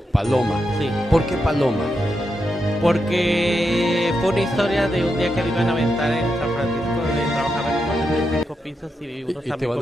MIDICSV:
0, 0, Header, 1, 8, 480
1, 0, Start_track
1, 0, Key_signature, -4, "major"
1, 0, Tempo, 427960
1, 276, Time_signature, 4, 2, 24, 8
1, 4593, Tempo, 420463
1, 9542, End_track
2, 0, Start_track
2, 0, Title_t, "Violin section"
2, 0, Program_c, 0, 48
2, 277, Note_on_c, 0, 80, 59
2, 959, Note_off_c, 0, 80, 0
2, 1008, Note_on_c, 0, 79, 56
2, 1247, Note_off_c, 0, 79, 0
2, 1250, Note_on_c, 0, 77, 57
2, 1718, Note_off_c, 0, 77, 0
2, 1725, Note_on_c, 0, 75, 53
2, 2204, Note_off_c, 0, 75, 0
2, 2206, Note_on_c, 0, 77, 56
2, 2685, Note_off_c, 0, 77, 0
2, 2691, Note_on_c, 0, 75, 62
2, 3165, Note_off_c, 0, 75, 0
2, 3167, Note_on_c, 0, 72, 51
2, 3865, Note_off_c, 0, 72, 0
2, 4113, Note_on_c, 0, 82, 62
2, 4787, Note_off_c, 0, 82, 0
2, 4834, Note_on_c, 0, 80, 62
2, 5076, Note_off_c, 0, 80, 0
2, 5079, Note_on_c, 0, 79, 59
2, 5559, Note_off_c, 0, 79, 0
2, 5561, Note_on_c, 0, 77, 59
2, 6029, Note_off_c, 0, 77, 0
2, 6030, Note_on_c, 0, 79, 57
2, 6513, Note_off_c, 0, 79, 0
2, 6513, Note_on_c, 0, 77, 62
2, 6985, Note_off_c, 0, 77, 0
2, 6992, Note_on_c, 0, 73, 57
2, 7712, Note_off_c, 0, 73, 0
2, 7959, Note_on_c, 0, 82, 66
2, 8629, Note_off_c, 0, 82, 0
2, 8669, Note_on_c, 0, 80, 65
2, 8909, Note_off_c, 0, 80, 0
2, 8919, Note_on_c, 0, 79, 69
2, 9391, Note_on_c, 0, 75, 66
2, 9394, Note_off_c, 0, 79, 0
2, 9542, Note_off_c, 0, 75, 0
2, 9542, End_track
3, 0, Start_track
3, 0, Title_t, "Violin section"
3, 0, Program_c, 1, 48
3, 274, Note_on_c, 1, 68, 41
3, 277, Note_on_c, 1, 72, 40
3, 501, Note_off_c, 1, 68, 0
3, 504, Note_off_c, 1, 72, 0
3, 514, Note_on_c, 1, 68, 31
3, 518, Note_on_c, 1, 72, 35
3, 739, Note_off_c, 1, 68, 0
3, 741, Note_off_c, 1, 72, 0
3, 753, Note_on_c, 1, 68, 36
3, 755, Note_on_c, 1, 72, 33
3, 980, Note_off_c, 1, 68, 0
3, 984, Note_off_c, 1, 72, 0
3, 993, Note_on_c, 1, 68, 36
3, 998, Note_on_c, 1, 72, 38
3, 1235, Note_off_c, 1, 68, 0
3, 1237, Note_off_c, 1, 72, 0
3, 1237, Note_on_c, 1, 73, 39
3, 1238, Note_on_c, 1, 67, 38
3, 1466, Note_off_c, 1, 67, 0
3, 1467, Note_off_c, 1, 73, 0
3, 1479, Note_on_c, 1, 67, 30
3, 1480, Note_on_c, 1, 73, 31
3, 1703, Note_off_c, 1, 67, 0
3, 1708, Note_off_c, 1, 73, 0
3, 1717, Note_on_c, 1, 67, 33
3, 1722, Note_on_c, 1, 73, 36
3, 1942, Note_off_c, 1, 67, 0
3, 1943, Note_off_c, 1, 73, 0
3, 1955, Note_on_c, 1, 67, 39
3, 1957, Note_on_c, 1, 73, 37
3, 2192, Note_on_c, 1, 72, 41
3, 2193, Note_on_c, 1, 68, 46
3, 2195, Note_off_c, 1, 67, 0
3, 2195, Note_off_c, 1, 73, 0
3, 2423, Note_off_c, 1, 72, 0
3, 2424, Note_off_c, 1, 68, 0
3, 2436, Note_on_c, 1, 72, 35
3, 2438, Note_on_c, 1, 68, 37
3, 2667, Note_off_c, 1, 68, 0
3, 2672, Note_off_c, 1, 72, 0
3, 2681, Note_on_c, 1, 68, 33
3, 2686, Note_on_c, 1, 72, 38
3, 2914, Note_off_c, 1, 68, 0
3, 2914, Note_off_c, 1, 72, 0
3, 2927, Note_on_c, 1, 68, 37
3, 2927, Note_on_c, 1, 72, 39
3, 3151, Note_off_c, 1, 68, 0
3, 3151, Note_off_c, 1, 72, 0
3, 3164, Note_on_c, 1, 68, 39
3, 3165, Note_on_c, 1, 72, 43
3, 3392, Note_off_c, 1, 72, 0
3, 3393, Note_off_c, 1, 68, 0
3, 3405, Note_on_c, 1, 72, 31
3, 3406, Note_on_c, 1, 68, 32
3, 3626, Note_off_c, 1, 68, 0
3, 3626, Note_off_c, 1, 72, 0
3, 3639, Note_on_c, 1, 68, 37
3, 3639, Note_on_c, 1, 72, 33
3, 3864, Note_off_c, 1, 68, 0
3, 3866, Note_off_c, 1, 72, 0
3, 3878, Note_on_c, 1, 68, 37
3, 3880, Note_on_c, 1, 72, 35
3, 4110, Note_off_c, 1, 68, 0
3, 4111, Note_off_c, 1, 72, 0
3, 4112, Note_on_c, 1, 65, 44
3, 4113, Note_on_c, 1, 73, 46
3, 4339, Note_off_c, 1, 65, 0
3, 4339, Note_off_c, 1, 73, 0
3, 4352, Note_on_c, 1, 73, 39
3, 4353, Note_on_c, 1, 65, 36
3, 4584, Note_off_c, 1, 65, 0
3, 4586, Note_off_c, 1, 73, 0
3, 4598, Note_on_c, 1, 65, 39
3, 4599, Note_on_c, 1, 73, 40
3, 4828, Note_off_c, 1, 73, 0
3, 4829, Note_off_c, 1, 65, 0
3, 4842, Note_on_c, 1, 73, 38
3, 4843, Note_on_c, 1, 65, 36
3, 5073, Note_off_c, 1, 65, 0
3, 5075, Note_off_c, 1, 73, 0
3, 5081, Note_on_c, 1, 72, 40
3, 5086, Note_on_c, 1, 65, 39
3, 5311, Note_off_c, 1, 72, 0
3, 5317, Note_off_c, 1, 65, 0
3, 5325, Note_on_c, 1, 72, 33
3, 5329, Note_on_c, 1, 65, 32
3, 5539, Note_off_c, 1, 72, 0
3, 5544, Note_off_c, 1, 65, 0
3, 5553, Note_on_c, 1, 72, 35
3, 5557, Note_on_c, 1, 65, 37
3, 5784, Note_off_c, 1, 72, 0
3, 5787, Note_off_c, 1, 65, 0
3, 5798, Note_on_c, 1, 72, 43
3, 5800, Note_on_c, 1, 65, 37
3, 6032, Note_off_c, 1, 72, 0
3, 6033, Note_off_c, 1, 65, 0
3, 6033, Note_on_c, 1, 73, 50
3, 6036, Note_on_c, 1, 70, 50
3, 6264, Note_off_c, 1, 73, 0
3, 6267, Note_off_c, 1, 70, 0
3, 6278, Note_on_c, 1, 73, 40
3, 6281, Note_on_c, 1, 70, 38
3, 6496, Note_off_c, 1, 73, 0
3, 6499, Note_off_c, 1, 70, 0
3, 6510, Note_on_c, 1, 73, 37
3, 6513, Note_on_c, 1, 70, 43
3, 6730, Note_off_c, 1, 70, 0
3, 6730, Note_off_c, 1, 73, 0
3, 6744, Note_on_c, 1, 70, 42
3, 6744, Note_on_c, 1, 73, 44
3, 6965, Note_off_c, 1, 70, 0
3, 6967, Note_off_c, 1, 73, 0
3, 6978, Note_on_c, 1, 70, 48
3, 6981, Note_on_c, 1, 73, 44
3, 7207, Note_off_c, 1, 70, 0
3, 7209, Note_off_c, 1, 73, 0
3, 7221, Note_on_c, 1, 70, 36
3, 7223, Note_on_c, 1, 73, 38
3, 7453, Note_off_c, 1, 70, 0
3, 7459, Note_off_c, 1, 73, 0
3, 7467, Note_on_c, 1, 70, 41
3, 7473, Note_on_c, 1, 73, 42
3, 7688, Note_off_c, 1, 70, 0
3, 7688, Note_off_c, 1, 73, 0
3, 7701, Note_on_c, 1, 73, 43
3, 7702, Note_on_c, 1, 70, 46
3, 7933, Note_off_c, 1, 70, 0
3, 7942, Note_off_c, 1, 73, 0
3, 7943, Note_on_c, 1, 77, 53
3, 7947, Note_on_c, 1, 70, 57
3, 8173, Note_off_c, 1, 70, 0
3, 8175, Note_off_c, 1, 77, 0
3, 8187, Note_on_c, 1, 70, 43
3, 8189, Note_on_c, 1, 77, 44
3, 8401, Note_off_c, 1, 77, 0
3, 8403, Note_off_c, 1, 70, 0
3, 8415, Note_on_c, 1, 77, 43
3, 8417, Note_on_c, 1, 70, 49
3, 8642, Note_off_c, 1, 70, 0
3, 8644, Note_off_c, 1, 77, 0
3, 8656, Note_on_c, 1, 70, 47
3, 8657, Note_on_c, 1, 77, 49
3, 8890, Note_off_c, 1, 70, 0
3, 8898, Note_off_c, 1, 77, 0
3, 8901, Note_on_c, 1, 75, 49
3, 8904, Note_on_c, 1, 70, 49
3, 9129, Note_off_c, 1, 70, 0
3, 9131, Note_off_c, 1, 75, 0
3, 9143, Note_on_c, 1, 70, 36
3, 9144, Note_on_c, 1, 75, 42
3, 9374, Note_off_c, 1, 75, 0
3, 9377, Note_off_c, 1, 70, 0
3, 9388, Note_on_c, 1, 75, 44
3, 9390, Note_on_c, 1, 70, 47
3, 9542, Note_off_c, 1, 70, 0
3, 9542, Note_off_c, 1, 75, 0
3, 9542, End_track
4, 0, Start_track
4, 0, Title_t, "French horn section"
4, 0, Program_c, 2, 60
4, 279, Note_on_c, 2, 56, 38
4, 279, Note_on_c, 2, 60, 39
4, 1202, Note_off_c, 2, 56, 0
4, 1202, Note_off_c, 2, 60, 0
4, 1250, Note_on_c, 2, 55, 40
4, 1251, Note_on_c, 2, 61, 42
4, 2207, Note_off_c, 2, 55, 0
4, 2207, Note_off_c, 2, 61, 0
4, 2211, Note_on_c, 2, 60, 40
4, 2212, Note_on_c, 2, 56, 40
4, 4079, Note_off_c, 2, 60, 0
4, 4080, Note_off_c, 2, 56, 0
4, 4120, Note_on_c, 2, 58, 38
4, 4121, Note_on_c, 2, 61, 42
4, 5075, Note_on_c, 2, 57, 43
4, 5078, Note_off_c, 2, 58, 0
4, 5079, Note_off_c, 2, 61, 0
4, 5079, Note_on_c, 2, 63, 46
4, 6037, Note_off_c, 2, 57, 0
4, 6038, Note_on_c, 2, 58, 45
4, 6039, Note_off_c, 2, 63, 0
4, 6043, Note_on_c, 2, 65, 45
4, 8867, Note_off_c, 2, 65, 0
4, 8904, Note_on_c, 2, 63, 55
4, 9542, Note_off_c, 2, 58, 0
4, 9542, Note_off_c, 2, 63, 0
4, 9542, End_track
5, 0, Start_track
5, 0, Title_t, "Viola section"
5, 0, Program_c, 3, 48
5, 275, Note_on_c, 3, 51, 34
5, 277, Note_on_c, 3, 63, 39
5, 503, Note_off_c, 3, 63, 0
5, 505, Note_off_c, 3, 51, 0
5, 516, Note_on_c, 3, 63, 31
5, 518, Note_on_c, 3, 51, 35
5, 746, Note_off_c, 3, 63, 0
5, 750, Note_off_c, 3, 51, 0
5, 760, Note_on_c, 3, 63, 34
5, 763, Note_on_c, 3, 51, 32
5, 985, Note_off_c, 3, 51, 0
5, 988, Note_off_c, 3, 63, 0
5, 999, Note_on_c, 3, 51, 32
5, 1001, Note_on_c, 3, 63, 35
5, 1224, Note_off_c, 3, 51, 0
5, 1226, Note_off_c, 3, 63, 0
5, 1238, Note_on_c, 3, 51, 37
5, 1240, Note_on_c, 3, 63, 34
5, 1470, Note_off_c, 3, 63, 0
5, 1474, Note_off_c, 3, 51, 0
5, 1483, Note_on_c, 3, 63, 37
5, 1487, Note_on_c, 3, 51, 35
5, 1719, Note_off_c, 3, 63, 0
5, 1721, Note_off_c, 3, 51, 0
5, 1732, Note_on_c, 3, 63, 40
5, 1734, Note_on_c, 3, 51, 40
5, 1956, Note_off_c, 3, 51, 0
5, 1956, Note_off_c, 3, 63, 0
5, 1969, Note_on_c, 3, 63, 36
5, 1970, Note_on_c, 3, 51, 32
5, 2197, Note_off_c, 3, 51, 0
5, 2197, Note_off_c, 3, 63, 0
5, 2210, Note_on_c, 3, 51, 36
5, 2210, Note_on_c, 3, 63, 35
5, 2430, Note_off_c, 3, 63, 0
5, 2432, Note_off_c, 3, 51, 0
5, 2443, Note_on_c, 3, 63, 30
5, 2446, Note_on_c, 3, 51, 33
5, 2674, Note_off_c, 3, 51, 0
5, 2674, Note_off_c, 3, 63, 0
5, 2688, Note_on_c, 3, 51, 33
5, 2688, Note_on_c, 3, 63, 36
5, 2915, Note_off_c, 3, 63, 0
5, 2917, Note_off_c, 3, 51, 0
5, 2929, Note_on_c, 3, 63, 36
5, 2930, Note_on_c, 3, 51, 35
5, 3152, Note_off_c, 3, 51, 0
5, 3155, Note_off_c, 3, 63, 0
5, 3166, Note_on_c, 3, 51, 36
5, 3169, Note_on_c, 3, 63, 39
5, 3398, Note_off_c, 3, 51, 0
5, 3399, Note_off_c, 3, 63, 0
5, 3413, Note_on_c, 3, 51, 34
5, 3413, Note_on_c, 3, 63, 35
5, 3640, Note_off_c, 3, 51, 0
5, 3640, Note_off_c, 3, 63, 0
5, 3652, Note_on_c, 3, 51, 36
5, 3652, Note_on_c, 3, 63, 38
5, 3871, Note_off_c, 3, 51, 0
5, 3874, Note_off_c, 3, 63, 0
5, 3885, Note_on_c, 3, 51, 35
5, 3887, Note_on_c, 3, 63, 32
5, 4114, Note_off_c, 3, 51, 0
5, 4115, Note_off_c, 3, 63, 0
5, 4120, Note_on_c, 3, 58, 39
5, 4121, Note_on_c, 3, 61, 42
5, 4337, Note_off_c, 3, 61, 0
5, 4339, Note_off_c, 3, 58, 0
5, 4350, Note_on_c, 3, 61, 37
5, 4352, Note_on_c, 3, 58, 34
5, 4573, Note_off_c, 3, 58, 0
5, 4575, Note_off_c, 3, 61, 0
5, 4587, Note_on_c, 3, 58, 38
5, 4589, Note_on_c, 3, 61, 38
5, 4815, Note_off_c, 3, 61, 0
5, 4818, Note_off_c, 3, 58, 0
5, 4828, Note_on_c, 3, 61, 38
5, 4831, Note_on_c, 3, 58, 38
5, 5068, Note_off_c, 3, 61, 0
5, 5070, Note_off_c, 3, 58, 0
5, 5078, Note_on_c, 3, 63, 39
5, 5079, Note_on_c, 3, 57, 40
5, 5308, Note_off_c, 3, 63, 0
5, 5310, Note_off_c, 3, 57, 0
5, 5322, Note_on_c, 3, 63, 36
5, 5323, Note_on_c, 3, 57, 41
5, 5549, Note_off_c, 3, 57, 0
5, 5555, Note_off_c, 3, 63, 0
5, 5563, Note_on_c, 3, 57, 44
5, 5567, Note_on_c, 3, 63, 42
5, 5796, Note_off_c, 3, 57, 0
5, 5798, Note_off_c, 3, 63, 0
5, 5812, Note_on_c, 3, 63, 39
5, 5813, Note_on_c, 3, 57, 39
5, 6040, Note_off_c, 3, 57, 0
5, 6040, Note_off_c, 3, 63, 0
5, 6044, Note_on_c, 3, 65, 42
5, 6046, Note_on_c, 3, 58, 43
5, 6267, Note_off_c, 3, 58, 0
5, 6267, Note_off_c, 3, 65, 0
5, 6281, Note_on_c, 3, 58, 35
5, 6281, Note_on_c, 3, 65, 37
5, 6508, Note_off_c, 3, 58, 0
5, 6510, Note_off_c, 3, 65, 0
5, 6522, Note_on_c, 3, 58, 39
5, 6524, Note_on_c, 3, 65, 41
5, 6750, Note_off_c, 3, 58, 0
5, 6750, Note_off_c, 3, 65, 0
5, 6763, Note_on_c, 3, 58, 42
5, 6764, Note_on_c, 3, 65, 43
5, 6988, Note_off_c, 3, 58, 0
5, 6988, Note_off_c, 3, 65, 0
5, 7001, Note_on_c, 3, 65, 44
5, 7002, Note_on_c, 3, 58, 46
5, 7227, Note_off_c, 3, 65, 0
5, 7230, Note_off_c, 3, 58, 0
5, 7240, Note_on_c, 3, 65, 41
5, 7243, Note_on_c, 3, 58, 40
5, 7465, Note_off_c, 3, 65, 0
5, 7466, Note_off_c, 3, 58, 0
5, 7479, Note_on_c, 3, 58, 46
5, 7479, Note_on_c, 3, 65, 45
5, 7702, Note_off_c, 3, 58, 0
5, 7704, Note_off_c, 3, 65, 0
5, 7716, Note_on_c, 3, 58, 39
5, 7718, Note_on_c, 3, 65, 45
5, 7937, Note_off_c, 3, 58, 0
5, 7937, Note_off_c, 3, 65, 0
5, 7951, Note_on_c, 3, 58, 43
5, 7951, Note_on_c, 3, 65, 44
5, 8184, Note_off_c, 3, 58, 0
5, 8184, Note_off_c, 3, 65, 0
5, 8198, Note_on_c, 3, 58, 42
5, 8198, Note_on_c, 3, 65, 46
5, 8418, Note_off_c, 3, 58, 0
5, 8418, Note_off_c, 3, 65, 0
5, 8432, Note_on_c, 3, 58, 40
5, 8432, Note_on_c, 3, 65, 46
5, 8658, Note_off_c, 3, 58, 0
5, 8659, Note_off_c, 3, 65, 0
5, 8672, Note_on_c, 3, 58, 45
5, 8672, Note_on_c, 3, 65, 42
5, 8898, Note_off_c, 3, 58, 0
5, 8905, Note_off_c, 3, 65, 0
5, 8912, Note_on_c, 3, 58, 46
5, 8914, Note_on_c, 3, 67, 49
5, 9133, Note_off_c, 3, 67, 0
5, 9135, Note_off_c, 3, 58, 0
5, 9147, Note_on_c, 3, 67, 43
5, 9149, Note_on_c, 3, 58, 42
5, 9371, Note_off_c, 3, 58, 0
5, 9371, Note_off_c, 3, 67, 0
5, 9385, Note_on_c, 3, 58, 45
5, 9385, Note_on_c, 3, 67, 45
5, 9542, Note_off_c, 3, 58, 0
5, 9542, Note_off_c, 3, 67, 0
5, 9542, End_track
6, 0, Start_track
6, 0, Title_t, "Cello section"
6, 0, Program_c, 4, 48
6, 277, Note_on_c, 4, 44, 40
6, 367, Note_off_c, 4, 44, 0
6, 516, Note_on_c, 4, 44, 38
6, 606, Note_off_c, 4, 44, 0
6, 760, Note_on_c, 4, 44, 42
6, 850, Note_off_c, 4, 44, 0
6, 1003, Note_on_c, 4, 44, 40
6, 1093, Note_off_c, 4, 44, 0
6, 1244, Note_on_c, 4, 46, 44
6, 1334, Note_off_c, 4, 46, 0
6, 1487, Note_on_c, 4, 46, 38
6, 1577, Note_off_c, 4, 46, 0
6, 1726, Note_on_c, 4, 46, 41
6, 1816, Note_off_c, 4, 46, 0
6, 1964, Note_on_c, 4, 46, 38
6, 2054, Note_off_c, 4, 46, 0
6, 2207, Note_on_c, 4, 44, 42
6, 2296, Note_off_c, 4, 44, 0
6, 2450, Note_on_c, 4, 44, 39
6, 2540, Note_off_c, 4, 44, 0
6, 2688, Note_on_c, 4, 44, 40
6, 2778, Note_off_c, 4, 44, 0
6, 2924, Note_on_c, 4, 44, 37
6, 3014, Note_off_c, 4, 44, 0
6, 3163, Note_on_c, 4, 44, 43
6, 3253, Note_off_c, 4, 44, 0
6, 3399, Note_on_c, 4, 44, 45
6, 3489, Note_off_c, 4, 44, 0
6, 3638, Note_on_c, 4, 44, 45
6, 3728, Note_off_c, 4, 44, 0
6, 3880, Note_on_c, 4, 44, 43
6, 3970, Note_off_c, 4, 44, 0
6, 4125, Note_on_c, 4, 46, 38
6, 4215, Note_off_c, 4, 46, 0
6, 4360, Note_on_c, 4, 46, 41
6, 4449, Note_off_c, 4, 46, 0
6, 4601, Note_on_c, 4, 46, 44
6, 4693, Note_off_c, 4, 46, 0
6, 4838, Note_on_c, 4, 46, 38
6, 4930, Note_off_c, 4, 46, 0
6, 5080, Note_on_c, 4, 48, 44
6, 5172, Note_off_c, 4, 48, 0
6, 5318, Note_on_c, 4, 48, 42
6, 5409, Note_off_c, 4, 48, 0
6, 5556, Note_on_c, 4, 48, 46
6, 5648, Note_off_c, 4, 48, 0
6, 5796, Note_on_c, 4, 48, 43
6, 5888, Note_off_c, 4, 48, 0
6, 6034, Note_on_c, 4, 46, 50
6, 6125, Note_off_c, 4, 46, 0
6, 6275, Note_on_c, 4, 46, 47
6, 6366, Note_off_c, 4, 46, 0
6, 6518, Note_on_c, 4, 46, 45
6, 6609, Note_off_c, 4, 46, 0
6, 6755, Note_on_c, 4, 46, 46
6, 6846, Note_off_c, 4, 46, 0
6, 6998, Note_on_c, 4, 46, 43
6, 7090, Note_off_c, 4, 46, 0
6, 7241, Note_on_c, 4, 46, 46
6, 7332, Note_off_c, 4, 46, 0
6, 7476, Note_on_c, 4, 46, 50
6, 7568, Note_off_c, 4, 46, 0
6, 7714, Note_on_c, 4, 46, 52
6, 7806, Note_off_c, 4, 46, 0
6, 7952, Note_on_c, 4, 50, 53
6, 8044, Note_off_c, 4, 50, 0
6, 8197, Note_on_c, 4, 50, 50
6, 8288, Note_off_c, 4, 50, 0
6, 8433, Note_on_c, 4, 50, 47
6, 8524, Note_off_c, 4, 50, 0
6, 8671, Note_on_c, 4, 50, 46
6, 8763, Note_off_c, 4, 50, 0
6, 8916, Note_on_c, 4, 51, 48
6, 9007, Note_off_c, 4, 51, 0
6, 9153, Note_on_c, 4, 51, 51
6, 9245, Note_off_c, 4, 51, 0
6, 9399, Note_on_c, 4, 51, 53
6, 9490, Note_off_c, 4, 51, 0
6, 9542, End_track
7, 0, Start_track
7, 0, Title_t, "Double bass section"
7, 0, Program_c, 5, 48
7, 280, Note_on_c, 5, 32, 42
7, 370, Note_off_c, 5, 32, 0
7, 521, Note_on_c, 5, 32, 37
7, 610, Note_off_c, 5, 32, 0
7, 761, Note_on_c, 5, 32, 39
7, 851, Note_off_c, 5, 32, 0
7, 1003, Note_on_c, 5, 32, 39
7, 1093, Note_off_c, 5, 32, 0
7, 1245, Note_on_c, 5, 34, 44
7, 1335, Note_off_c, 5, 34, 0
7, 1484, Note_on_c, 5, 34, 41
7, 1574, Note_off_c, 5, 34, 0
7, 1725, Note_on_c, 5, 34, 36
7, 1814, Note_off_c, 5, 34, 0
7, 1967, Note_on_c, 5, 34, 38
7, 2057, Note_off_c, 5, 34, 0
7, 2203, Note_on_c, 5, 32, 46
7, 2293, Note_off_c, 5, 32, 0
7, 2442, Note_on_c, 5, 32, 38
7, 2532, Note_off_c, 5, 32, 0
7, 2686, Note_on_c, 5, 32, 45
7, 2775, Note_off_c, 5, 32, 0
7, 2923, Note_on_c, 5, 32, 38
7, 3013, Note_off_c, 5, 32, 0
7, 3163, Note_on_c, 5, 32, 42
7, 3253, Note_off_c, 5, 32, 0
7, 3403, Note_on_c, 5, 32, 42
7, 3492, Note_off_c, 5, 32, 0
7, 3643, Note_on_c, 5, 32, 37
7, 3732, Note_off_c, 5, 32, 0
7, 3881, Note_on_c, 5, 32, 39
7, 3971, Note_off_c, 5, 32, 0
7, 4116, Note_on_c, 5, 34, 48
7, 4206, Note_off_c, 5, 34, 0
7, 4360, Note_on_c, 5, 34, 41
7, 4449, Note_off_c, 5, 34, 0
7, 4597, Note_on_c, 5, 34, 45
7, 4689, Note_off_c, 5, 34, 0
7, 4840, Note_on_c, 5, 34, 40
7, 4931, Note_off_c, 5, 34, 0
7, 5085, Note_on_c, 5, 36, 46
7, 5176, Note_off_c, 5, 36, 0
7, 5325, Note_on_c, 5, 36, 46
7, 5416, Note_off_c, 5, 36, 0
7, 5567, Note_on_c, 5, 36, 46
7, 5658, Note_off_c, 5, 36, 0
7, 5807, Note_on_c, 5, 36, 43
7, 5899, Note_off_c, 5, 36, 0
7, 6042, Note_on_c, 5, 34, 53
7, 6134, Note_off_c, 5, 34, 0
7, 6286, Note_on_c, 5, 34, 42
7, 6377, Note_off_c, 5, 34, 0
7, 6523, Note_on_c, 5, 34, 48
7, 6614, Note_off_c, 5, 34, 0
7, 6759, Note_on_c, 5, 34, 43
7, 6850, Note_off_c, 5, 34, 0
7, 7002, Note_on_c, 5, 34, 51
7, 7093, Note_off_c, 5, 34, 0
7, 7239, Note_on_c, 5, 34, 50
7, 7331, Note_off_c, 5, 34, 0
7, 7477, Note_on_c, 5, 34, 43
7, 7568, Note_off_c, 5, 34, 0
7, 7715, Note_on_c, 5, 34, 46
7, 7806, Note_off_c, 5, 34, 0
7, 7949, Note_on_c, 5, 38, 57
7, 8040, Note_off_c, 5, 38, 0
7, 8194, Note_on_c, 5, 38, 52
7, 8286, Note_off_c, 5, 38, 0
7, 8432, Note_on_c, 5, 38, 53
7, 8523, Note_off_c, 5, 38, 0
7, 8676, Note_on_c, 5, 38, 48
7, 8767, Note_off_c, 5, 38, 0
7, 8908, Note_on_c, 5, 39, 58
7, 9000, Note_off_c, 5, 39, 0
7, 9145, Note_on_c, 5, 39, 51
7, 9236, Note_off_c, 5, 39, 0
7, 9391, Note_on_c, 5, 39, 50
7, 9482, Note_off_c, 5, 39, 0
7, 9542, End_track
8, 0, Start_track
8, 0, Title_t, "Drums"
8, 274, Note_on_c, 9, 81, 30
8, 386, Note_off_c, 9, 81, 0
8, 9542, End_track
0, 0, End_of_file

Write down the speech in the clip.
Paloma. Sí. ¿Por qué Paloma? Porque fue una historia de un día que me iban a aventar en San Francisco, de, trabajaba en un hotel de cinco pisos y unos ¿Y a mis van a